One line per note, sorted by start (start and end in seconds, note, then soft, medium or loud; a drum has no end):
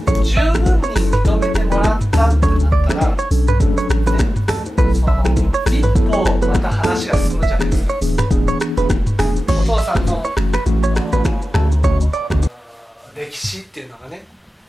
0.07 0.79 A1 loud
0.07 0.26 F#3 medium
0.07 0.26 C#4 medium
0.07 0.27 E4 medium
0.07 0.27 A4 loud
0.07 0.20 C#5 loud
0.07 kick loud
0.07 low conga medium
0.07 shaker medium
0.24 shaker medium
0.37 0.50 E5 medium
0.37 kick medium
0.53 0.69 F#3 medium
0.53 0.69 C#4 medium
0.53 0.69 E4 medium
0.53 0.69 A4 medium
0.53 finger snap medium
0.53 cross-stick medium
0.53 low bongo medium
0.53 shaker soft
0.66 kick loud
0.66 high bongo medium
0.66 shaker medium
0.83 0.93 C#5 medium
0.83 shaker medium
0.95 1.29 F#1 loud
0.95 1.15 F#3 medium
0.95 1.15 C#4 medium
0.95 1.15 E4 medium
0.95 1.15 A4 medium
0.95 finger snap medium
0.95 cross-stick loud
0.95 open hi-hat medium
0.95 shaker medium
1.12 1.22 B4 medium
1.12 mid tom loud
1.12 shaker medium
1.25 1.67 F#3 loud
1.25 1.67 C#4 medium
1.25 1.67 E4 medium
1.25 1.67 A4 loud
1.25 kick loud
1.25 low conga medium
1.25 shaker medium
1.42 1.52 C#5 medium
1.42 shaker medium
1.54 1.87 E1 loud
1.54 finger snap medium
1.54 cross-stick loud
1.54 shaker medium
1.71 1.87 F#3 medium
1.71 1.87 C#4 medium
1.71 1.87 E4 medium
1.71 1.87 A4 medium
1.71 1.81 B4 medium
1.71 low bongo medium
1.71 shaker medium
1.84 finger snap medium
1.84 kick loud
1.84 cross-stick medium
1.84 high bongo medium
1.84 low bongo medium
1.84 shaker medium
2.01 mid tom loud
2.01 shaker soft
2.13 2.88 D2 loud
2.13 2.32 F#3 medium
2.13 2.32 C#4 medium
2.13 2.32 D4 medium
2.13 2.26 A4 medium
2.13 2.33 A4 medium
2.13 finger snap medium
2.13 cross-stick loud
2.13 open hi-hat medium
2.13 low conga loud
2.13 shaker soft
2.30 high bongo medium
2.30 shaker medium
2.42 2.62 F#3 medium
2.42 2.62 C#4 medium
2.42 2.62 D4 medium
2.42 2.62 A4 loud
2.42 2.56 C#5 loud
2.42 kick loud
2.42 low conga medium
2.42 shaker medium
2.60 shaker medium
2.72 2.85 D5 medium
2.72 kick medium
2.89 3.04 F#3 medium
2.89 3.04 C#4 medium
2.89 3.04 D4 medium
2.89 3.05 A4 medium
2.89 finger snap medium
2.89 cross-stick medium
2.89 low bongo medium
2.89 shaker soft
3.01 kick loud
3.01 high bongo medium
3.01 shaker medium
3.19 3.28 C#5 medium
3.19 shaker medium
3.31 3.64 B1 medium
3.31 3.50 F#3 medium
3.31 3.50 C#4 medium
3.31 3.50 D4 medium
3.31 3.50 A4 medium
3.31 open hi-hat medium
3.31 shaker medium
3.48 3.58 B4 medium
3.48 mid tom loud
3.48 shaker medium
3.60 4.03 F#3 loud
3.60 4.03 C#4 medium
3.60 4.03 D4 medium
3.60 4.03 A4 loud
3.60 kick loud
3.60 low conga medium
3.60 shaker medium
3.77 3.87 C#5 medium
3.77 shaker medium
3.90 4.23 A1 medium
3.90 finger snap medium
3.90 cross-stick loud
3.90 shaker medium
4.06 4.22 F#3 medium
4.06 4.22 C#4 medium
4.06 4.22 D4 medium
4.06 4.22 A4 medium
4.06 4.16 B4 medium
4.06 low bongo medium
4.06 shaker medium
4.19 finger snap medium
4.19 kick loud
4.19 cross-stick medium
4.19 high bongo medium
4.19 low bongo medium
4.19 shaker medium
4.36 mid tom medium
4.36 shaker soft
4.48 4.62 A4 medium
4.48 finger snap medium
4.48 cross-stick loud
4.48 open hi-hat medium
4.48 low conga medium
4.48 shaker medium
4.66 high bongo medium
4.66 shaker medium
4.78 5.50 B1 loud
4.78 4.97 F#3 medium
4.78 4.97 B3 medium
4.78 4.97 E4 medium
4.78 4.97 A4 loud
4.78 4.91 B4 loud
4.78 kick loud
4.78 low conga medium
4.78 shaker medium
4.95 shaker medium
5.07 5.20 E5 medium
5.07 kick medium
5.24 5.40 F#3 medium
5.24 5.40 B3 medium
5.24 5.40 E4 medium
5.24 5.40 A4 medium
5.24 finger snap medium
5.24 cross-stick medium
5.24 low bongo medium
5.24 shaker soft
5.36 kick medium
5.36 high bongo medium
5.36 shaker medium
5.54 5.63 C#5 medium
5.54 shaker medium
5.66 5.99 A1 loud
5.66 5.85 F#3 medium
5.66 5.85 B3 medium
5.66 5.85 E4 medium
5.66 5.85 A4 medium
5.66 finger snap medium
5.66 cross-stick loud
5.66 open hi-hat medium
5.66 shaker medium
5.83 5.93 B4 medium
5.83 mid tom medium
5.83 shaker medium
5.95 6.38 F#3 loud
5.95 6.38 B3 medium
5.95 6.38 E4 medium
5.95 6.38 A4 loud
5.95 kick loud
5.95 low conga medium
5.95 shaker medium
6.13 6.22 C#5 medium
6.13 shaker medium
6.25 6.58 F#1 medium
6.25 finger snap medium
6.25 cross-stick loud
6.25 shaker medium
6.42 6.57 F#3 medium
6.42 6.57 B3 medium
6.42 6.57 E4 medium
6.42 6.57 A4 medium
6.42 6.52 B4 medium
6.42 low bongo medium
6.42 shaker medium
6.54 finger snap medium
6.54 kick loud
6.54 cross-stick medium
6.54 high bongo medium
6.54 low bongo medium
6.54 shaker medium
6.71 mid tom medium
6.71 shaker soft
6.83 7.03 F#3 medium
6.83 7.03 B3 medium
6.83 7.03 E4 medium
6.83 6.97 A4 medium
6.83 7.03 A4 medium
6.83 finger snap medium
6.83 cross-stick loud
6.83 open hi-hat medium
6.83 low conga medium
6.83 shaker medium
7.01 high bongo medium
7.01 shaker medium
7.13 7.85 E1 loud
7.13 7.32 E3 medium
7.13 7.32 B3 medium
7.13 7.32 D4 medium
7.13 7.33 G#4 loud
7.13 7.26 D5 loud
7.13 kick loud
7.13 low conga medium
7.13 shaker medium
7.30 shaker medium
7.42 7.56 E5 medium
7.42 kick medium
7.42 low bongo medium
7.42 shaker soft
7.59 7.75 E3 medium
7.59 7.75 B3 medium
7.59 7.75 D4 medium
7.59 7.75 G#4 medium
7.59 finger snap medium
7.59 cross-stick medium
7.59 low bongo medium
7.59 shaker soft
7.72 kick loud
7.72 high bongo medium
7.72 shaker medium
7.89 7.99 C#5 medium
7.89 shaker soft
8.01 8.22 D1 medium
8.01 8.21 E3 medium
8.01 8.21 B3 medium
8.01 8.21 D4 medium
8.01 8.21 G#4 medium
8.01 open hi-hat medium
8.01 shaker medium
8.18 8.28 B4 medium
8.18 finger snap medium
8.18 cross-stick loud
8.18 mid tom loud
8.18 shaker medium
8.30 8.52 D1 loud
8.30 8.73 E3 loud
8.30 8.73 B3 medium
8.30 8.73 D4 medium
8.30 8.73 G#4 loud
8.30 kick loud
8.30 low conga medium
8.30 shaker medium
8.48 8.57 C#5 medium
8.48 shaker medium
8.60 finger snap medium
8.60 cross-stick loud
8.60 shaker medium
8.77 8.86 E1 medium
8.77 8.92 E3 medium
8.77 8.93 B3 medium
8.77 8.93 D4 medium
8.77 8.93 G#4 medium
8.77 8.87 B4 medium
8.77 low bongo medium
8.77 shaker medium
8.90 9.11 E1 loud
8.90 finger snap medium
8.90 kick medium
8.90 cross-stick medium
8.90 high bongo medium
8.90 low bongo medium
8.90 shaker medium
9.07 mid tom medium
9.07 shaker soft
9.19 9.40 E1 medium
9.19 9.38 E3 medium
9.19 9.38 B3 medium
9.19 9.38 D4 medium
9.19 9.32 G#4 medium
9.19 9.38 G#4 medium
9.19 finger snap medium
9.19 cross-stick loud
9.19 open hi-hat medium
9.19 low conga medium
9.19 shaker medium
9.36 high bongo medium
9.36 shaker medium
9.48 9.82 A1 loud
9.48 9.68 E3 medium
9.48 9.68 A3 medium
9.48 9.68 C#4 medium
9.48 9.68 F#4 medium
9.48 9.61 C#5 loud
9.48 kick loud
9.48 crash medium
9.48 low conga medium
9.48 shaker medium
9.65 shaker medium
9.78 9.91 E5 medium
9.78 shaker soft
9.95 10.16 E1 medium
9.95 10.10 E3 medium
9.95 10.10 A3 medium
9.95 10.10 C#4 medium
9.95 10.10 F#4 medium
9.95 finger snap medium
9.95 kick medium
9.95 cross-stick medium
9.95 low bongo medium
9.95 shaker soft
10.07 high bongo medium
10.07 shaker medium
10.24 10.34 C#5 medium
10.24 shaker medium
10.37 10.58 F#1 medium
10.37 10.56 E3 medium
10.37 10.56 A3 medium
10.37 10.56 C#4 medium
10.37 10.56 F#4 medium
10.37 finger snap medium
10.37 cross-stick loud
10.53 10.63 B4 medium
10.53 finger snap medium
10.53 cross-stick loud
10.53 shaker medium
10.66 10.99 A1 loud
10.66 11.08 E3 medium
10.66 11.08 A3 medium
10.66 11.09 C#4 medium
10.66 11.09 F#4 loud
10.66 low conga medium
10.66 shaker medium
10.83 10.93 C#5 medium
10.83 shaker medium
10.96 finger snap medium
10.96 cross-stick loud
10.96 shaker medium
11.12 11.22 A1 medium
11.12 11.28 E3 medium
11.12 11.28 A3 medium
11.12 11.28 C#4 medium
11.12 11.28 F#4 medium
11.12 11.22 B4 medium
11.12 low bongo medium
11.12 shaker medium
11.25 finger snap medium
11.25 kick medium
11.25 cross-stick medium
11.25 high bongo medium
11.25 low bongo medium
11.25 shaker medium
11.42 shaker soft
11.54 12.09 D2 medium
11.54 11.73 D3 medium
11.54 11.74 A3 medium
11.54 11.74 C#4 medium
11.54 11.74 F#4 medium
11.54 11.67 A4 medium
11.54 finger snap medium
11.54 cross-stick loud
11.54 low conga medium
11.72 high bongo medium
11.72 shaker medium
11.84 12.03 D3 medium
11.84 12.03 A3 medium
11.84 12.03 C#4 medium
11.84 12.03 F#4 medium
11.84 11.97 C#5 loud
11.84 kick loud
11.84 low conga medium
11.84 shaker medium
12.01 shaker medium
12.13 12.26 D5 medium
12.13 shaker soft
12.30 12.47 D2 medium
12.30 12.45 D3 medium
12.30 12.46 A3 medium
12.30 12.46 C#4 medium
12.30 12.46 F#4 medium
12.30 finger snap medium
12.30 kick medium
12.30 cross-stick medium
12.30 low bongo medium
12.30 shaker soft
12.42 high bongo medium
12.42 shaker medium